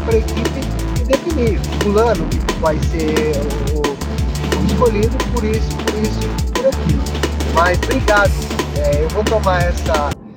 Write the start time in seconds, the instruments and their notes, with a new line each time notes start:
Already playing: detuned saw bass D2, synth drone D3 F3 A3 E4
0.11 detuned saw bass D2, kick, closed hi-hat
0.20 closed hi-hat
0.28 closed hi-hat, shaker
0.37 snare
0.45 snare, closed hi-hat
0.54 shaker
0.62 detuned saw bass A1, snare, closed hi-hat, shaker
0.71 shaker
0.79 closed hi-hat
0.88 closed hi-hat
0.96 kick, closed hi-hat, shaker
1.05 shaker
1.13 snare, closed hi-hat
1.29 detuned saw bass D2, closed hi-hat, shaker
1.38 snare
1.47 kick, closed hi-hat
1.55 snare
1.64 detuned saw bass D2, closed hi-hat, open hi-hat, shaker
1.72 snare
1.80 snare, closed hi-hat
1.89 snare, shaker
1.98 closed hi-hat, shaker
2.06 snare, shaker
2.15 detuned saw bass E1, closed hi-hat
2.32 kick, closed hi-hat, shaker
2.40 shaker
2.48 snare, closed hi-hat
2.57 kick
2.66 detuned saw bass C2, closed hi-hat, shaker
2.83 detuned saw bass D2, synth drone A4, kick, closed hi-hat
2.91 closed hi-hat
3.00 closed hi-hat, shaker
3.08 snare
3.16 snare, closed hi-hat
3.25 shaker
3.33 detuned saw bass A1, closed hi-hat, shaker
3.42 shaker
3.50 closed hi-hat
3.58 closed hi-hat
3.67 kick, closed hi-hat, shaker
3.76 shaker
3.84 snare, closed hi-hat
4.01 detuned saw bass D2, closed hi-hat, shaker
4.09 snare
4.18 kick, closed hi-hat
4.27 snare
4.35 detuned saw bass D2, closed hi-hat, open hi-hat, shaker
4.44 snare
4.52 snare, closed hi-hat
4.61 snare, shaker
4.69 snare, closed hi-hat, shaker
4.77 shaker
4.86 detuned saw bass A1, closed hi-hat
5.03 kick, closed hi-hat, shaker
5.11 shaker
5.20 snare, closed hi-hat
5.28 kick
5.37 detuned saw bass D2, closed hi-hat, shaker
5.54 detuned saw bass D2, kick, closed hi-hat
5.62 closed hi-hat
5.71 closed hi-hat, shaker
5.79 snare
5.87 snare, closed hi-hat
5.96 shaker
6.05 detuned saw bass A1, closed hi-hat, shaker
6.13 shaker
6.21 closed hi-hat
6.30 closed hi-hat
6.38 kick, closed hi-hat, shaker
6.47 shaker
6.55 snare, closed hi-hat
6.72 detuned saw bass D2, closed hi-hat, shaker
6.81 snare
6.89 kick, closed hi-hat
6.98 snare
7.06 detuned saw bass D2, closed hi-hat, open hi-hat, shaker
7.15 snare
7.23 snare, closed hi-hat
7.32 snare, shaker
7.40 snare, closed hi-hat, shaker
7.45 snare, closed hi-hat
7.48 snare, closed hi-hat, shaker
7.53 snare, closed hi-hat
7.57 detuned saw bass D2, snare, closed hi-hat
7.66 snare
7.74 detuned saw bass A1, kick, closed hi-hat, shaker
7.83 snare, closed hi-hat, shaker
7.90 snare, closed hi-hat
8.00 kick, closed hi-hat
8.08 snare, closed hi-hat, shaker
8.17 snare, closed hi-hat
8.25 detuned saw bass D2, synth drone D3 F3 A3 F4, kick, closed hi-hat, crash, shaker
8.33 closed hi-hat
8.42 closed hi-hat, shaker
8.50 snare, shaker
8.59 detuned saw bass D2, snare, closed hi-hat, shaker
8.76 kick, closed hi-hat
8.84 shaker
8.92 kick, closed hi-hat, shaker
9.02 closed hi-hat
9.10 closed hi-hat
9.26 snare, closed hi-hat, shaker
9.44 closed hi-hat
9.52 snare
9.61 kick, closed hi-hat, shaker
9.70 snare
9.77 closed hi-hat, open hi-hat, shaker
9.86 kick, snare, shaker
9.94 detuned saw bass D2, snare, closed hi-hat, shaker
10.03 snare